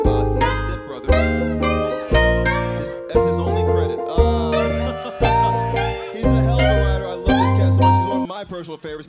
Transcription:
X:1
M:4/4
L:1/8
Q:"Swing" 1/4=116
K:Bb
V:1 name="Resonator guitar played with a steel bar"
z [_Ac]3 [cf]2 [ce]2 | [Be] [Bd]6 z | z [df]3 [gb]2 [fa]2 | z [eg]3 [gc']2 [gb]2 |]
V:2 name="Steel-string acoustic guitar"
_A8 | c4 B A2 z | B2 d6 | c2 B6 |]
V:3 name="Ukulele"
[EG_Ac] [EAc]3 [EGAc] [EAc] [EGAc] [EAc] | [FBdf]4 [FBdf] [FBf] [FBdf] [FBf] | [GBf]4 [GBef] [GBf] [GBf]2 | [CGce] [Cce]3 [CGce] [Cce] [CGce] [Cce] |]
V:4 name="Upright bass" clef=bass
_A,,,4 E,,4 | B,,,4 F,,4 | E,,4 B,,,4 | C,,4 G,,4 |]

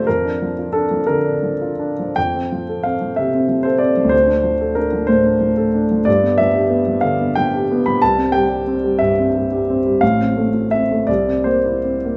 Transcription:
X:1
M:6/8
L:1/16
Q:3/8=60
K:F
V:1 name="Grand piano"
B4 A2 B6 | g4 f2 e3 c d2 | c4 B2 c6 | d2 e4 f2 g3 =b |
a2 g4 e6 | f4 e2 d2 c4 |]
V:2 name="Grand piano"
F,, D F, F D F, D, D F, F D F, | F,, C F, A C F, C, C F, A C F, | D,, D F, A D F, A,, D F, A D F, | G,, =B, F, G B, F, D, B, F, G B, F, |
C,, C G, G C G, G,, C G, G C G, | A,,, C A, F C A, C,, C B, E C B, |]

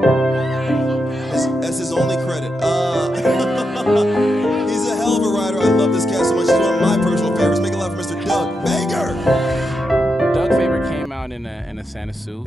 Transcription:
X:1
M:3/4
L:1/8
Q:1/4=99
K:C
V:1 name="Upright piano"
[EGc]4 z2 | [Ec]2 [Ge] [Fd] c2 | [_E_A] [CA] [E_B]3 z | [CA]2 [FB] [Ec]3 |
[Fd]3 [Bg]2 z | [Ec]2 [Ge] [Fd] [Ec]2 |]
V:2 name="Upright piano" clef=bass
C,2 [CDE]2 [CDE]2 | C,4 [G,CE]2 | _A,,4 [_A,_B,_E]2 | A,,4 [F,G,A,]2 |
G,,4 [F,G,B,]2 | C,4 [G,C]2 |]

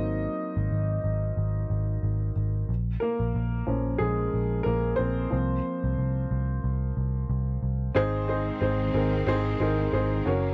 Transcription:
X:1
M:4/4
L:1/16
Q:"Swing 16ths" 1/4=91
K:Abmix
V:1 name="Upright piano"
[Ee]6 z8 z2 | z2 [B,B]6 [A,A]4 [B,B]2 [Cc]2- | [Cc]2 z12 z2 | [CEAc]2 [CEAc]2 [CEAc]2 [CEAB]2 [CEAc]2 [CEAB]2 [CEAc]2 [DGBd]2 |]
V:2 name="Upright piano"
[G,B,C]12- [G,B,C]2 z2 | z6 [F,B,D]2 z8 | [F,B,C]16 | A,,6 z8 z2 |]
V:3 name="String section" clef=bass
z16 | z16 | z16 | [E,A,C]12- [E,A,C]2 [D,G,B,]2 |]
V:4 name="Picked electric bass" clef=bass
A,,,2 z A,,, A,,,2 A,,,2 A,,,2 A,,,2 A,,,2 A,,,2 | B,,,2 z B,,, B,,,2 B,,,2 B,,,2 B,,,2 B,,,2 B,,,2 | C,,2 z C,, C,,2 C,,2 C,,2 C,,2 C,,2 C,,2 | A,,,4 A,,,2 A,,,2 A,,,2 A,,,2 A,,,2 G,,,2 |]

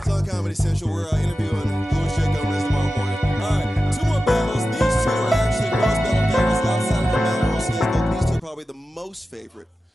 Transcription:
X:1
M:4/4
L:1/16
Q:1/4=114
K:Ador
V:1 name="Grand piano"
z16 | z16 | B4 c4 e4 e4 | c6 c8 z2 |]
V:2 name="Violin section"
z8 [DBf]8- | [DBf]16 | [Ff]16- | [Ff]16 |]
V:3 name="Clav"
z16 | z16 | [F,B,CEA]4- [F,B,CEA] z [F,B,CEA]4 z [F,B,CEA]4 z | [F,A,CEA]4- [F,A,CEA] z [F,A,CEA]4 z [F,A,CEA]4 z |]
V:4 name="String section" clef=bass
z16 | z16 | [C,F,A,E]16- | [C,F,A,E]16 |]
V:5 name="Slap bass" clef=bass
G,,,2 G,,2 G,,,2 G,,2 G,,,2 G,, G,, G,,2 F,,,2 | G,,,2 G,,2 G,,,2 G,,2 G,,, G,, G,,, G,, G,,,2 ^G,,,2 | A,,,2 A,,2 A,,, A,,, A,,2 A,,,2 A,, A,, A,,,2 ^G,,,2 | A,,,2 A,,2 A,,, A,,, A,,2 A,,,2 A,, A,, A,,,2 ^D,,,2 |]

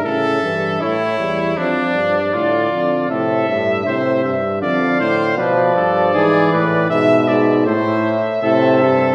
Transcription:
X:1
M:4/4
L:1/8
Q:1/4=79
K:Aphr
V:1 name="Trumpet"
e2 ^c2 d4 | e3 z f2 d2- | d2 e2 e4 |]
V:2 name="Trumpet"
A2 E2 D2 F2 | A e c e d c =B A | ^G =B e d c z A A |]
V:3 name="Trombone" clef=bass
^C, E, A, G, F,2 D, D, | C, A,, C, z D,2 F,2 | E,2 =B,,2 A,,2 C,2 |]
V:4 name="Bass trombone" clef=bass
A,, G,, A,, E,, F,, G,, A,, F,, | A,, G,, A,, G,, F,, A,, =B,, G,, | ^G,, A,, G,, G,, A,, z A,, =G,, |]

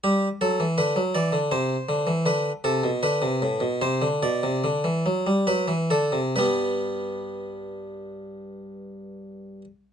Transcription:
X:1
M:4/4
L:1/16
Q:1/4=73
K:G
V:1 name="Harpsichord"
G2 A2 B2 d2 c4 B2 A2 | B4 c2 d6 B2 A2 | [G,B,B]16 |]
V:2 name="Harpsichord" clef=bass
G,2 F, E, D, F, E, D, C,2 D, E, D,2 C, B,, | D, C, A,, B,, C, D, B,, C, D, E, F, G, F, E, D, C, | G,,16 |]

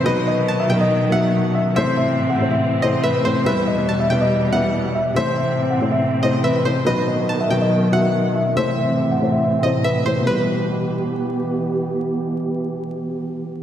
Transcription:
X:1
M:4/4
L:1/16
Q:1/4=141
K:Em
V:1 name="Synth pluck"
^d4 a2 g4 f2 z4 | e8- e2 ^d2 e2 c2 | e4 a2 g4 f2 z4 | e8- e2 ^d2 e2 c2 |
^d4 a2 g4 f2 z4 | e8- e2 ^d2 e2 c2 | B12 z4 | z16 |]
V:2 name="Grand piano"
B2 ^d3 e2 d3 e4 e2 | c2 e3 f2 e3 c2 B2 c2 | B2 ^d3 e2 d3 e4 e2 | c2 e3 f2 e3 c2 B2 c2 |
B2 ^d3 e2 d3 e4 e2 | c2 e3 f2 e3 c2 B2 c2 | B12 z4 | z16 |]
V:3 name="Felt piano"
[B,,F,^DB]6 [B,,F,DB]4 [B,,^D,F,F]6 | [C,A,Ec]6 [C,A,Ec]4 [C,A,Ec]4 [C,A,Ec]2 | [B,,G,EB]6 [B,,G,EB]4 [B,,G,EB]6 | [C,A,Ec]6 [C,A,Ec]4 [C,A,Ec]4 [C,A,Ec]2 |
[B,,F,^DB]6 [B,,F,DB]4 [B,,^D,F,F]6 | [C,A,Ec]6 [C,A,Ec]4 [C,A,Ec]4 [C,A,Ec]2 | [B,,G,EB]16- | [B,,G,EB]16 |]
V:4 name="String section" clef=bass
[B,,^D,F,]16 | [A,,E,C]16 | [E,,B,,G,]16 | [A,,E,C]16 |
[B,,^D,F,]16 | [A,,E,C]16 | [E,B,G]16- | [E,B,G]16 |]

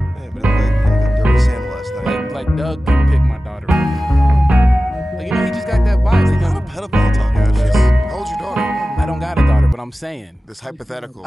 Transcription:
X:1
M:4/4
L:1/16
Q:1/4=74
K:Abdor
V:1 name="Flute"
z2 d2 e2 c8 z2 | z2 a4 g2 e2 e4 z2 | z2 d2 e e3 a6 z2 |]
V:2 name="Clean electric guitar"
z2 [A,CE]2 z2 [A,CE]2 z2 [A,CE]2 z2 [A,CE]2 | z2 [G,B,E]2 z2 [G,B,E]2 z2 [G,B,E]2 z2 [G,B,E]2 | z2 [A,CE]2 z2 [A,CE]2 z2 [A,CE]2 z2 [A,CE]2 |]
V:3 name="Clav" clef=bass
z2 A,,2 A,,2 C, z4 z E,2 D,2 | z2 E,2 D,2 C, z4 z B,,2 G,,2 | z2 A,,2 A,,2 C, z4 z E,2 D,2 |]
V:4 name="Fingered electric bass" clef=bass
z2 A,,,2 A,,,2 C,, z4 z E,,2 D,,2 | z2 E,,2 D,,2 C,, z4 z B,,,2 G,,,2 | z2 A,,,2 A,,,2 C,, z4 z E,,2 D,,2 |]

